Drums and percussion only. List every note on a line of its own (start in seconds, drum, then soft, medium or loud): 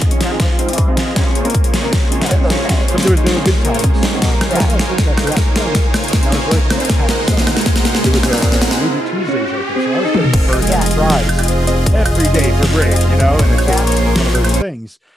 0.01 kick medium
0.01 closed hi-hat medium
0.11 closed hi-hat medium
0.21 snare medium
0.21 closed hi-hat medium
0.40 kick loud
0.40 snare medium
0.40 closed hi-hat medium
0.59 closed hi-hat medium
0.69 closed hi-hat soft
0.73 closed hi-hat medium
0.78 kick medium
0.78 closed hi-hat medium
0.97 snare medium
0.97 closed hi-hat medium
1.16 kick medium
1.16 snare medium
1.16 closed hi-hat medium
1.35 closed hi-hat medium
1.45 closed hi-hat soft
1.50 closed hi-hat medium
1.55 kick loud
1.55 closed hi-hat medium
1.64 closed hi-hat medium
1.74 snare medium
1.74 closed hi-hat medium
1.93 kick medium
1.93 snare medium
1.93 closed hi-hat medium
2.12 closed hi-hat medium
2.22 snare medium
2.22 closed hi-hat soft
2.26 closed hi-hat medium
2.31 kick medium
2.31 closed hi-hat medium
2.50 snare medium
2.50 closed hi-hat medium
2.69 kick medium
2.69 snare medium
2.69 closed hi-hat medium
2.88 closed hi-hat medium
2.98 snare medium
2.98 closed hi-hat soft
3.03 closed hi-hat medium
3.07 kick loud
3.07 closed hi-hat medium
3.17 closed hi-hat medium
3.27 snare medium
3.27 closed hi-hat medium
3.46 kick loud
3.46 snare medium
3.46 closed hi-hat medium
3.65 closed hi-hat medium
3.74 closed hi-hat soft
3.79 closed hi-hat medium
3.84 kick loud
3.84 closed hi-hat medium
4.03 snare medium
4.03 closed hi-hat medium
4.22 kick medium
4.22 snare medium
4.22 closed hi-hat medium
4.41 snare medium
4.41 closed hi-hat medium
4.41 high woodblock medium
4.51 closed hi-hat soft
4.55 closed hi-hat medium
4.60 kick loud
4.60 snare medium
4.60 closed hi-hat medium
4.70 closed hi-hat medium
4.79 snare medium
4.79 closed hi-hat medium
4.98 kick loud
4.98 snare medium
4.98 closed hi-hat medium
5.17 snare medium
5.17 closed hi-hat medium
5.17 high woodblock medium
5.27 closed hi-hat soft
5.27 high woodblock medium
5.32 closed hi-hat medium
5.37 kick loud
5.37 snare medium
5.37 closed hi-hat medium
5.56 snare medium
5.56 closed hi-hat medium
5.75 kick medium
5.75 snare medium
5.75 closed hi-hat medium
5.94 snare medium
5.94 closed hi-hat medium
5.94 high woodblock medium
6.04 closed hi-hat soft
6.08 closed hi-hat medium
6.13 kick loud
6.13 snare medium
6.13 closed hi-hat medium
6.23 closed hi-hat medium
6.32 snare medium
6.32 closed hi-hat medium
6.51 kick loud
6.51 snare medium
6.51 closed hi-hat medium
6.70 snare medium
6.70 closed hi-hat medium
6.70 high woodblock medium
6.80 closed hi-hat soft
6.85 closed hi-hat medium
6.90 kick loud
6.90 snare medium
6.90 closed hi-hat medium
7.09 snare medium
7.09 closed hi-hat medium
7.28 kick loud
7.28 snare medium
7.28 closed hi-hat medium
7.37 snare medium
7.47 snare medium
7.47 closed hi-hat medium
7.47 high woodblock medium
7.57 snare medium
7.57 closed hi-hat soft
7.61 closed hi-hat medium
7.66 kick loud
7.66 snare loud
7.66 closed hi-hat medium
7.76 snare medium
7.76 closed hi-hat medium
7.85 snare medium
7.85 closed hi-hat medium
7.95 snare medium
8.04 kick loud
8.04 snare loud
8.04 closed hi-hat medium
8.14 snare medium
8.23 snare loud
8.23 closed hi-hat medium
8.23 high woodblock medium
8.33 snare medium
8.33 closed hi-hat medium
8.33 high woodblock medium
8.38 closed hi-hat medium
8.42 kick loud
8.42 snare loud
8.42 closed hi-hat medium
8.52 snare medium
8.62 snare loud
8.62 closed hi-hat medium
8.71 snare medium
10.14 high tom medium
10.24 mid tom medium
10.33 kick loud
10.33 closed hi-hat medium
10.33 crash loud
10.53 closed hi-hat medium
10.53 high woodblock medium
10.62 closed hi-hat medium
10.67 closed hi-hat medium
10.72 closed hi-hat medium
10.81 closed hi-hat medium
10.86 closed hi-hat medium
10.91 closed hi-hat medium
11.10 snare loud
11.10 closed hi-hat medium
11.29 closed hi-hat medium
11.29 high woodblock medium
11.39 closed hi-hat medium
11.39 high woodblock medium
11.43 closed hi-hat medium
11.48 closed hi-hat medium
11.67 closed hi-hat medium
11.86 kick loud
11.86 closed hi-hat medium
12.06 closed hi-hat medium
12.06 high woodblock medium
12.15 closed hi-hat medium
12.20 closed hi-hat medium
12.25 closed hi-hat medium
12.34 closed hi-hat soft
12.39 closed hi-hat medium
12.44 closed hi-hat medium
12.63 snare loud
12.63 closed hi-hat medium
12.82 closed hi-hat medium
12.82 high woodblock medium
12.91 closed hi-hat medium
12.96 closed hi-hat medium
13.01 closed hi-hat medium
13.20 kick medium
13.20 closed hi-hat medium
13.39 kick loud
13.39 closed hi-hat medium
13.58 closed hi-hat medium
13.58 high woodblock medium
13.68 closed hi-hat soft
13.73 closed hi-hat medium
13.78 closed hi-hat medium
13.87 closed hi-hat soft
13.92 closed hi-hat medium
13.97 closed hi-hat medium
14.16 snare loud
14.16 closed hi-hat medium
14.35 closed hi-hat medium
14.35 high woodblock medium
14.44 closed hi-hat soft
14.44 high woodblock medium
14.49 closed hi-hat medium
14.54 closed hi-hat medium